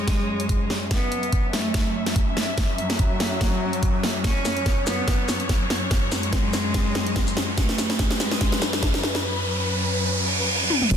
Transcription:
Already playing: string section F#2 F#3 C#4 C#5, cello G#3, riser
0.08 kick, snare, closed hi-hat
0.40 closed hi-hat
0.49 kick, closed hi-hat
0.70 snare
0.91 cello B3, string section E5, kick, snare, closed hi-hat
1.12 closed hi-hat
1.23 closed hi-hat
1.33 kick, closed hi-hat
1.53 cello A3, snare, closed hi-hat
1.74 kick, snare, closed hi-hat
2.06 snare, closed hi-hat
2.16 kick, closed hi-hat
2.37 snare
2.58 kick, snare, closed hi-hat
2.78 cello F#3, closed hi-hat
2.90 snare, closed hi-hat
2.99 kick, closed hi-hat
3.20 snare, closed hi-hat
3.41 kick, snare, closed hi-hat
3.73 closed hi-hat
3.83 kick, closed hi-hat
4.03 snare
4.24 cello C#4, string section C#5, kick, snare, closed hi-hat
4.45 snare, closed hi-hat, shaker
4.57 closed hi-hat
4.66 kick, snare, closed hi-hat
4.87 cello B3, snare, closed hi-hat, shaker
5.08 kick, snare, closed hi-hat
5.29 snare, shaker
5.40 closed hi-hat
5.49 kick, snare, closed hi-hat
5.70 snare
5.91 kick, snare, closed hi-hat
6.12 cello G#3, snare, closed hi-hat, shaker
6.23 closed hi-hat
6.33 kick, snare, closed hi-hat
6.53 snare, closed hi-hat, shaker
6.74 kick, snare, closed hi-hat
6.95 snare
7.07 closed hi-hat
7.16 kick, snare, closed hi-hat
7.27 shaker
7.37 snare
7.58 cello A3, string section B4, kick, snare, closed hi-hat
7.69 snare
7.78 snare, closed hi-hat, shaker
7.90 snare, closed hi-hat
7.99 kick, snare, closed hi-hat
8.11 snare
8.20 cello G#3, snare, closed hi-hat, shaker
8.31 snare
8.41 kick, snare, closed hi-hat
8.52 snare
8.62 snare, shaker
8.73 snare, closed hi-hat
8.83 kick, snare, closed hi-hat
8.94 snare
9.03 snare
9.15 snare
10.08 reverse cymbal
10.70 high tom
10.82 mid tom
10.91 wobble bass F#1, string section F#3 A3 C#4, kick, closed hi-hat, crash, impact

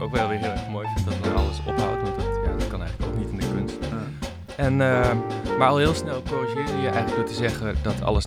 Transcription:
Already playing: upright bass D2, upright piano A5
0.15 upright bass F#2, upright piano G5, kick, snare, hi-hat pedal
0.42 upright piano F#5, snare
0.55 upright bass A2, brush sweep, kick, snare
0.84 upright piano A5
0.96 upright bass F#2, hi-hat pedal
1.10 snare
1.23 upright piano G2 A#3 D4 F4 A4, snare
1.37 upright bass D2, brush sweep, kick, snare, crash
1.67 flugelhorn G4
1.77 upright bass A#1, kick, snare, hi-hat pedal
2.05 snare
2.18 upright bass G1, brush sweep, kick, snare
2.22 flugelhorn A#4
2.45 upright piano A#3 D4 F4 G4 A4, kick
2.59 upright bass A1, kick, snare, hi-hat pedal
2.87 snare
3.00 upright bass A#1, upright piano A#3 D4 F4 G4 A4, brush sweep, kick, snare
3.40 upright bass C2, upright piano A#3 D4 F4 G4 A4, kick, snare, hi-hat pedal
3.67 muted upright bass stroke, snare
3.81 upright bass D2, brush sweep, kick, snare
4.22 upright bass F2, kick, snare, hi-hat pedal
4.48 muted upright bass stroke, snare
4.62 upright bass G2, brush sweep, kick, snare
4.91 upright piano D4 F4 G4 A4 A#4, flugelhorn G4
5.03 upright bass A2, kick, snare, hi-hat pedal
5.30 snare
5.44 upright bass G2, upright piano A#3 D4 F4 G4 A4, brush sweep, kick, snare
5.49 flugelhorn A#4
5.85 upright bass F2, upright piano A#3 D4 F4 G4 C5, kick, snare, hi-hat pedal
6.12 snare
6.25 upright bass A#2, brush sweep, kick, snare
6.30 flugelhorn A#4
6.55 flugelhorn A4
6.66 upright bass G2, kick, snare, hi-hat pedal
6.71 flugelhorn G4
6.93 upright piano A#3 D4 F4 G4 A4, snare
7.07 upright bass F2, brush sweep, kick, snare
7.11 flugelhorn A#4
7.36 upright piano A#3 D4 F4 G4 A4
7.47 upright bass D2, kick, snare, hi-hat pedal
7.75 kick, snare
7.88 upright bass C2, snare
8.15 kick

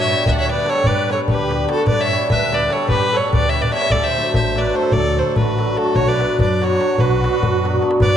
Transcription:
Already playing: accordion C#5
0.00 fiddle E5
0.07 hammered dulcimer G3 B3 D4 G4, darbuka tek
0.26 upright bass D2, accordion B4, fiddle E5, darbuka dum
0.31 accordion D5, fiddle F#5
0.39 accordion C#5, fiddle E5
0.48 hammered dulcimer G3 B3 D4 G4, accordion B4, fiddle D5, darbuka tek
0.58 darbuka tek
0.64 hammered dulcimer G3 B3 D4 G4, accordion A4, darbuka tek
0.69 fiddle C#5
0.84 upright bass G2, accordion B4, fiddle D5, darbuka dum
0.96 darbuka tek
1.08 hammered dulcimer G3 B3 D4 G4, accordion A4, fiddle C#5, darbuka tek
1.28 upright bass D2, accordion G4, fiddle B4, darbuka dum
1.49 hammered dulcimer G3 B3 D4 G4, darbuka tek
1.60 darbuka tek
1.69 hammered dulcimer G3 B3 D4 G4, accordion F#4, fiddle A4, darbuka tek
1.87 upright bass G2, accordion B4, fiddle D5, darbuka dum
1.98 accordion C#5, fiddle E5, darbuka tek
2.11 hammered dulcimer G3 B3 D4 G4
2.30 upright bass D2, accordion B4, fiddle E5, darbuka dum
2.52 hammered dulcimer G3 B3 D4 G4, accordion B4, fiddle D5, darbuka tek
2.62 darbuka tek
2.69 hammered dulcimer G3 B3 D4 G4, accordion A4, fiddle C#5, darbuka tek
2.87 upright bass G2, accordion G4, fiddle B4, darbuka dum
3.02 darbuka tek
3.12 hammered dulcimer G3 B3 D4 G4, accordion A4, darbuka tek
3.16 fiddle C#5
3.25 darbuka tek
3.33 upright bass D2, accordion B4, fiddle D5, darbuka dum
3.45 accordion C#5, darbuka tek
3.49 fiddle E5
3.53 hammered dulcimer G3 B3 D4 G4, darbuka dum
3.60 accordion B4, fiddle D5, darbuka dum
3.71 hammered dulcimer G3 B3 D4 G4, accordion C#5, fiddle E5, darbuka tek
3.81 darbuka tek
3.89 upright bass D2, accordion A4, fiddle D5, darbuka dum
4.03 accordion C5, fiddle E5, darbuka tek
4.16 hammered dulcimer F#3 A3 D4 F#4
4.34 upright bass A1, accordion C5, fiddle E5, darbuka dum
4.55 hammered dulcimer F#3 A3 D4 F#4, accordion B4, fiddle D5, darbuka tek
4.65 darbuka tek
4.74 hammered dulcimer F#3 A3 D4 F#4, accordion A4, fiddle C5, darbuka tek
4.92 upright bass D2, accordion A4, fiddle D5, darbuka dum
5.05 darbuka tek
5.17 hammered dulcimer F#3 A3 D4 F#4, accordion A4, fiddle C5, darbuka tek
5.36 upright bass A1, accordion F#4, fiddle B4, darbuka dum
5.58 hammered dulcimer F#3 A3 D4 F#4, darbuka tek
5.67 darbuka tek
5.76 hammered dulcimer F#3 A3 D4 F#4, accordion F#4, fiddle A4, darbuka tek
5.95 upright bass B1, accordion F#4, fiddle C#5, darbuka dum
6.07 accordion B4, fiddle D5, darbuka tek
6.19 hammered dulcimer F#3 B3 D4 F#4, darbuka tek
6.39 upright bass F#2, accordion B4, fiddle D5, darbuka dum
6.61 hammered dulcimer F#3 B3 D4 F#4, accordion F#4, fiddle C#5, darbuka tek
6.71 darbuka tek
6.79 hammered dulcimer F#3 B3 D4 F#4, darbuka tek
6.98 upright bass B1, accordion F#4, fiddle B4, darbuka dum
7.12 darbuka tek
7.22 hammered dulcimer F#3 B3 D4 F#4, darbuka tek
7.34 darbuka tek
7.43 upright bass F#2, darbuka dum
7.63 hammered dulcimer F#3 B3 D4 F#4, darbuka tek
7.74 darbuka dum
7.81 hammered dulcimer F#3 B3 D4 F#4, darbuka tek
7.91 darbuka tek
8.00 upright bass G2, accordion B4, fiddle D5, darbuka dum
8.13 darbuka tek

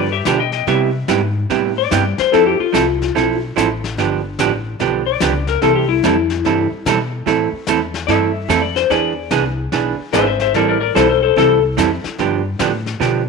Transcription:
Already playing: upright bass G2
0.00 electric slide guitar B4 D5
0.12 electric slide guitar G4 E5
0.25 upright bass B2, hollow-body jazz guitar D3 F3 B3 D4 G4, electric slide guitar G4 E5, snare, hi-hat pedal
0.40 electric slide guitar D#5 G5
0.52 electric slide guitar D#5 G5, snare
0.67 upright bass C3, hollow-body jazz guitar C3 G3 B3 E4 G4, electric slide guitar E5, brush sweep, snare
1.08 upright bass G#2, hollow-body jazz guitar C3 G3 B3 E4 G4, snare, hi-hat pedal
1.50 upright bass A2, hollow-body jazz guitar C3 G3 B3 E4 G4, brush sweep, snare
1.78 electric slide guitar D5
1.91 upright bass G2, hollow-body jazz guitar C3 G3 B3 E4 G4, snare, hi-hat pedal
2.18 electric slide guitar C5, muted upright bass stroke, snare
2.32 upright bass F2, hollow-body jazz guitar F3 C4 E4 A4, electric slide guitar A4, brush sweep, snare
2.47 electric slide guitar G4
2.60 electric slide guitar F4, muted upright bass stroke
2.73 upright bass C2, hollow-body jazz guitar F3 C4 E4 A4, snare, hi-hat pedal
3.02 snare
3.15 upright bass B1, hollow-body jazz guitar F3 C4 E4 A4, brush sweep, snare
3.56 upright bass A1, hollow-body jazz guitar F3 C4 E4 A4, snare, hi-hat pedal
3.84 snare
3.97 upright bass G1, hollow-body jazz guitar D3 F3 B3 D4 G4, brush sweep, snare
4.39 upright bass A1, hollow-body jazz guitar D3 F3 B3 D4 G4, snare, hi-hat pedal
4.79 upright bass B1, hollow-body jazz guitar D3 F3 B3 D4 G4, brush sweep, snare
5.07 electric slide guitar D5
5.20 upright bass C#2, hollow-body jazz guitar D3 F3 B3 D4 G4, snare, hi-hat pedal
5.47 electric slide guitar A#4, snare
5.62 upright bass C2, hollow-body jazz guitar C3 E3 G3 C4 E4 A4, electric slide guitar A4, brush sweep, snare
5.75 electric slide guitar G4
5.89 electric slide guitar E4
6.03 upright bass F2, hollow-body jazz guitar C3 E3 G3 C4 E4 A4, snare, hi-hat pedal
6.30 snare
6.44 upright bass G2, hollow-body jazz guitar C3 E3 G3 C4 E4 A4, brush sweep, snare
6.71 muted upright bass stroke
6.85 upright bass B2, hollow-body jazz guitar C3 E3 G3 C4 E4 A4, snare, hi-hat pedal
7.26 upright bass A2, hollow-body jazz guitar E3 A3 C4 E4 A4, brush sweep, snare
7.53 muted upright bass stroke
7.67 upright bass E2, hollow-body jazz guitar E3 A3 C4 E4 A4, snare, hi-hat pedal
7.94 snare
8.07 upright bass G2, hollow-body jazz guitar E3 A3 C4 E4 A4, electric slide guitar E5, brush sweep, snare
8.48 upright bass F2, hollow-body jazz guitar E3 A3 C4 E4 A4, snare, hi-hat pedal
8.62 electric slide guitar D5
8.76 electric slide guitar C5, snare
8.90 upright bass E2, hollow-body jazz guitar E3 B3 D4 G#4, electric slide guitar D5, brush sweep, snare
9.31 upright bass C2, hollow-body jazz guitar E3 B3 D4 G#4, snare, hi-hat pedal
9.72 upright bass B1, hollow-body jazz guitar E3 B3 D4 G#4, brush sweep, snare
9.98 muted upright bass stroke
10.13 upright bass G#1, hollow-body jazz guitar E3 B3 D4 G#4, electric slide guitar C5 E5, snare, hi-hat pedal
10.26 electric slide guitar C5 E5
10.40 electric slide guitar C5 E5, snare
10.54 upright bass A1, hollow-body jazz guitar E3 G3 C4 E4 A4, electric slide guitar A#4 D5, brush sweep, snare
10.69 electric slide guitar A#4 D5
10.80 electric slide guitar A#4 D5
10.95 upright bass B1, hollow-body jazz guitar E3 G3 C4 E4 A4, electric slide guitar A4 C5, snare, hi-hat pedal
11.09 electric slide guitar A4 C5
11.22 electric slide guitar A4 C5
11.36 upright bass C2, hollow-body jazz guitar E3 G3 C4 E4 A4, electric slide guitar A4, brush sweep, snare
11.77 upright bass F2, hollow-body jazz guitar E3 G3 C4 E4 A4, snare, hi-hat pedal
12.04 muted upright bass stroke, snare
12.18 upright bass G2, hollow-body jazz guitar D3 F3 B3 D4 G4, brush sweep, snare
12.59 upright bass A2, hollow-body jazz guitar D3 F3 B3 D4 G4, snare, hi-hat pedal
12.86 snare
13.00 upright bass B2, hollow-body jazz guitar D3 F3 B3 D4 G4, brush sweep, snare

